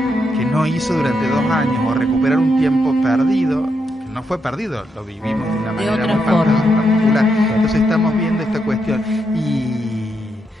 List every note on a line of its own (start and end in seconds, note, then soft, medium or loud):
0.10 0.41 A3 medium
0.41 0.49 B3 medium
0.75 1.73 A2 medium
0.75 1.75 B3 medium
1.78 3.97 C4 medium
5.21 5.44 A2 medium
5.44 7.02 E3 medium
5.44 9.92 A3 medium